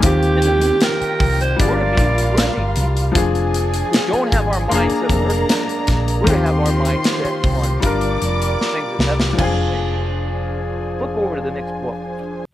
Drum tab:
CC |----------------|----------------|----------------|x---------------|
HH |xxxxxxoxx-xxx-xx|xxxxxxxxxxxxxxxx|xxxxxxoxxxxx----|----------------|
SD |----o-------o---|----o-------o-o-|----o-------o-oo|----------------|
FT |----------------|----------------|----------------|o---------------|
BD |o-----o-o-o-----|o-----o---o---o-|o-----o-o-------|o---------------|